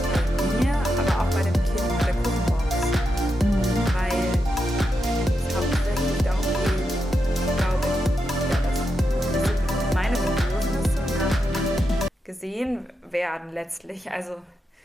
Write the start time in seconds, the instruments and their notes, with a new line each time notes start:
Already playing: analog synth pad C3 F3 A3 D4
0.03 detuned saw bass F1, supersaw synth C4 D4 F4 A4 D5, digital synth lead D5, closed hi-hat, cabasa
0.15 kick, clap, closed hi-hat, ride, cabasa
0.27 closed hi-hat, cabasa
0.38 detuned saw bass F1, supersaw synth C4 D4 F4 A4 D5, digital synth lead D5, open hi-hat, ride, cabasa, high woodblock
0.50 closed hi-hat, cabasa
0.62 kick, closed hi-hat, ride, cabasa
0.73 detuned saw bass F1, supersaw synth C4 D4 F4 A4 F5, digital synth lead F5, closed hi-hat, cabasa
0.85 detuned saw bass F1, supersaw synth C4 D4 F4 A4 D5, digital synth lead D5, open hi-hat, ride, cabasa, high woodblock
0.97 detuned saw bass F1, supersaw synth C4 D4 F4 A4 D5, digital synth lead D5, closed hi-hat, cabasa
1.08 kick, clap, closed hi-hat, ride, cabasa
1.20 detuned saw bass F2, supersaw synth C4 D4 F4 A4 F5, digital synth lead F5, closed hi-hat, cabasa
1.32 open hi-hat, ride, cabasa
1.43 closed hi-hat, cabasa
1.55 detuned saw bass A#1, analog synth pad D3 A#3 F4, supersaw synth A#3 D4 F4 A#4 D5, digital synth lead D5, kick, closed hi-hat, ride, cabasa
1.66 closed hi-hat, cabasa
1.78 open hi-hat, ride, cabasa
1.89 detuned saw bass A#1, supersaw synth A#3 D4 F4 A#4 F5, digital synth lead F5, closed hi-hat, cabasa
2.01 kick, clap, closed hi-hat, ride, cabasa
2.13 closed hi-hat, cabasa
2.24 detuned saw bass A#1, supersaw synth A#3 D4 F4 A#4 F5, digital synth lead F5, open hi-hat, ride, cabasa, high woodblock
2.36 closed hi-hat, cabasa
2.48 kick, closed hi-hat, ride, cabasa
2.59 detuned saw bass A#1, supersaw synth A#3 D4 F4 A#4 G5, digital synth lead G5, closed hi-hat, cabasa
2.71 detuned saw bass A#1, supersaw synth A#3 D4 F4 A#4 F5, digital synth lead F5, open hi-hat, ride, cabasa
2.83 detuned saw bass A#1, supersaw synth A#3 D4 F4 A#4 F5, digital synth lead F5, closed hi-hat, cabasa, high woodblock
2.94 kick, clap, closed hi-hat, ride, cabasa
3.06 detuned saw bass A#1, supersaw synth A#3 D4 F4 A#4 G5, digital synth lead G5, closed hi-hat, cabasa
3.17 open hi-hat, ride, cabasa
3.29 closed hi-hat, cabasa
3.41 detuned saw bass A#1, supersaw synth A#3 D4 F4 A#4 D5, digital synth lead D5, kick, closed hi-hat, ride, cabasa
3.52 closed hi-hat, cabasa
3.64 open hi-hat, ride, cabasa
3.75 detuned saw bass A#1, supersaw synth A#3 D4 F4 A#4 F5, digital synth lead F5, closed hi-hat, cabasa
3.87 kick, clap, closed hi-hat, ride, cabasa
3.99 closed hi-hat, cabasa
4.10 detuned saw bass A#1, supersaw synth A#3 D4 F4 A#4 F5, digital synth lead F5, open hi-hat, ride, cabasa, high woodblock
4.22 closed hi-hat, cabasa
4.34 kick, closed hi-hat, ride, cabasa
4.45 detuned saw bass A#1, supersaw synth A#3 D4 F4 A#4 G5, digital synth lead G5, closed hi-hat, cabasa
4.57 detuned saw bass A#1, supersaw synth A#3 D4 F4 A#4 G5, digital synth lead G5, open hi-hat, ride, cabasa, high woodblock
4.69 closed hi-hat, cabasa
4.80 kick, clap, closed hi-hat, ride, cabasa
4.92 detuned saw bass A#1, supersaw synth A#3 D4 F4 A#4 C5, digital synth lead C5, closed hi-hat, cabasa
5.03 detuned saw bass A#1, supersaw synth A#3 D4 F4 A#4 F5, digital synth lead F5, open hi-hat, ride, cabasa
5.15 closed hi-hat, cabasa
5.27 detuned saw bass F1, analog synth pad C3 F3 A3 D4, supersaw synth C4 D4 F4 A4 C5, digital synth lead C5, kick, closed hi-hat, ride, cabasa
5.38 closed hi-hat, cabasa
5.50 open hi-hat, ride, cabasa
5.61 detuned saw bass F1, supersaw synth C4 D4 F4 A4 D5, digital synth lead D5, closed hi-hat, cabasa
5.73 kick, clap, closed hi-hat, ride, cabasa
5.85 closed hi-hat, cabasa
5.96 detuned saw bass F1, supersaw synth C4 D4 F4 A4 D5, digital synth lead D5, open hi-hat, ride, cabasa, high woodblock
6.08 closed hi-hat, cabasa
6.20 kick, closed hi-hat, ride, cabasa
6.31 detuned saw bass F1, supersaw synth C4 D4 F4 A4 F5, digital synth lead F5, closed hi-hat, cabasa
6.43 detuned saw bass F1, supersaw synth C4 D4 F4 A4 D5, digital synth lead D5, open hi-hat, ride, cabasa
6.55 detuned saw bass F1, supersaw synth C4 D4 F4 A4 D5, digital synth lead D5, closed hi-hat, cabasa, high woodblock
6.66 kick, clap, closed hi-hat, ride, cabasa
6.78 detuned saw bass F1, supersaw synth C4 D4 F4 A4 F5, digital synth lead F5, closed hi-hat, cabasa
6.90 open hi-hat, ride, cabasa
7.01 closed hi-hat, cabasa
7.13 detuned saw bass F1, supersaw synth C4 D4 F4 A4 C5, digital synth lead C5, kick, closed hi-hat, ride, cabasa
7.24 closed hi-hat, cabasa
7.36 open hi-hat, ride, cabasa
7.48 detuned saw bass F1, supersaw synth C4 D4 F4 A4 D5, digital synth lead D5, closed hi-hat, cabasa
7.59 kick, clap, closed hi-hat, ride, cabasa
7.71 closed hi-hat, cabasa
7.83 detuned saw bass F1, supersaw synth C4 D4 F4 A4 D5, digital synth lead D5, open hi-hat, ride, cabasa, high woodblock
7.94 closed hi-hat, cabasa
8.06 kick, closed hi-hat, ride, cabasa
8.17 detuned saw bass F1, supersaw synth C4 D4 F4 A4 F5, digital synth lead F5, closed hi-hat, cabasa
8.29 detuned saw bass F1, supersaw synth C4 D4 F4 A4 D5, digital synth lead D5, open hi-hat, ride, cabasa, high woodblock
8.41 detuned saw bass F1, supersaw synth C4 D4 F4 A4 D5, digital synth lead D5, closed hi-hat, cabasa
8.52 kick, clap, closed hi-hat, ride, cabasa
8.64 detuned saw bass F1, supersaw synth C4 D4 F4 A4 F5, digital synth lead F5, closed hi-hat, cabasa
8.76 open hi-hat, ride, cabasa
8.87 closed hi-hat, cabasa
8.99 detuned saw bass E1, analog synth pad E3 G3 E4, supersaw synth G3 C4 E4 G4 C5, digital synth lead C5, kick, closed hi-hat, ride, cabasa
9.11 closed hi-hat, cabasa
9.22 open hi-hat, ride, cabasa
9.34 detuned saw bass E1, supersaw synth G3 C4 E4 G4 D5, digital synth lead D5, closed hi-hat, cabasa
9.45 kick, clap, closed hi-hat, ride, cabasa
9.57 closed hi-hat, cabasa
9.69 detuned saw bass E1, supersaw synth G3 C4 E4 G4 D5, digital synth lead D5, open hi-hat, ride, cabasa, high woodblock
9.80 closed hi-hat, cabasa
9.92 kick, closed hi-hat, ride, cabasa
10.03 detuned saw bass E1, supersaw synth G3 C4 E4 G4 E5, digital synth lead E5, closed hi-hat, cabasa
10.15 detuned saw bass E1, supersaw synth G3 C4 E4 G4 D5, digital synth lead D5, open hi-hat, ride, cabasa
10.27 detuned saw bass E1, supersaw synth G3 C4 E4 G4 D5, digital synth lead D5, closed hi-hat, cabasa, high woodblock
10.38 kick, clap, closed hi-hat, ride, cabasa
10.50 detuned saw bass E1, supersaw synth G3 C4 E4 G4 E5, digital synth lead E5, closed hi-hat, cabasa
10.62 open hi-hat, ride, cabasa
10.73 closed hi-hat, cabasa
10.85 detuned saw bass E1, supersaw synth G3 C4 E4 G4 C5, digital synth lead C5, kick, closed hi-hat, ride, cabasa
10.97 closed hi-hat, cabasa
11.08 open hi-hat, ride, cabasa
11.20 detuned saw bass E1, supersaw synth G3 C4 E4 G4 D5, digital synth lead D5, closed hi-hat, cabasa
11.31 kick, clap, closed hi-hat, ride, cabasa
11.43 closed hi-hat, cabasa
11.55 detuned saw bass E1, supersaw synth G3 C4 E4 G4 D5, digital synth lead D5, clap, open hi-hat, ride, cabasa, high woodblock
11.66 closed hi-hat, cabasa
11.78 kick, snare, closed hi-hat, ride, cabasa
11.89 detuned saw bass E1, supersaw synth G3 C4 E4 G4 E5, digital synth lead E5, snare, closed hi-hat, cabasa
12.01 detuned saw bass E1, supersaw synth G3 C4 E4 G4 D5, digital synth lead D5, open hi-hat, ride, cabasa, high woodblock